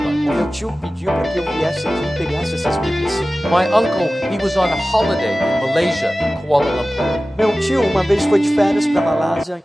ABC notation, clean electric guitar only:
X:1
M:4/4
L:1/8
Q:"Swing" 1/4=152
K:Gmix
V:1 name="Clean electric guitar"
z [G,B,FA] z3 [G,B,FA] z [G,B,FA] | z [G,B,FA] z3 [G,B,FA] z [G,B,FA] | z [D,^F,CE] z3 [D,F,CE] z [D,F,CE] | z [C,_B,DE] z3 [C,B,DE] z [C,B,DE] |
z [G,B,FA] z3 [C,_B,DE] z [C,B,DE] | z [D,^F,CE] z3 [D,F,CE] z [D,F,CE] |]